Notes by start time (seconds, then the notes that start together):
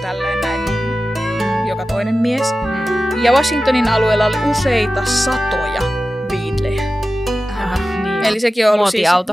Already playing: B1 B4
0.19 D5
0.43 E4 B4
0.66 A1 G4
1.15 E4 C#5
1.40 A4
1.89 A2 E5
2.38 A4 C#5
2.62 D2 G4
2.87 F#4
3.11 A4 B4
3.36 D4
3.62 A4
3.84 A1 A4 B4
4.33 D4 A4
4.57 G1 F#4
4.84 G4
5.06 B3
5.32 D4
5.79 B1 B4
6.29 A1 G4
6.53 G1
6.78 D4
7.03 G4
7.27 B3
7.55 A4
7.74 D2 F#4 G4
8.04 G4
8.25 B3